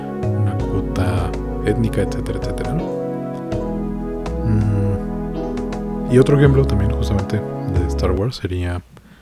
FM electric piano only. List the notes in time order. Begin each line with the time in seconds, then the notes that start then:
Already playing: G#3 D#4 E4 F#4 B4
0.59 G#3 B3 C#4 F#4 A#4
0.95 G#3 B3 C#4 F#4 A4
1.04 A#4
2.06 G#4 B4
2.28 A#4 C#5
2.43 B4 D#5
2.64 D#5 F#5
2.78 F#3 B3 C#4 E4 A#4
2.87 B4
3.51 G#3 B3 D#4 E4 A#4
3.60 B4
5.34 G#3 B3 D#4 E4 G4
5.43 G#4
5.72 G#4 B4
6.09 B4 D#5
6.30 C#5 E5
6.44 G#3 B3 C#4 D#4 B4
6.52 E4